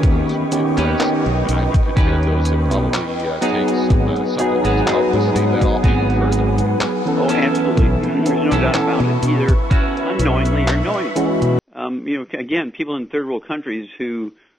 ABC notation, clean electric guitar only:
X:1
M:4/4
L:1/16
Q:"Swing 16ths" 1/4=62
K:Bmix
V:1 name="Clean electric guitar"
[C=GB]2 z [CGB]2 z3 [CGB]4 z2 [B,F^G]2- | [B,FG]2 z [B,FG]2 z3 [B,FG]4 z2 [CEA]2- | [CEA]2 z [CEA]2 z3 [CEF]4 z4 |]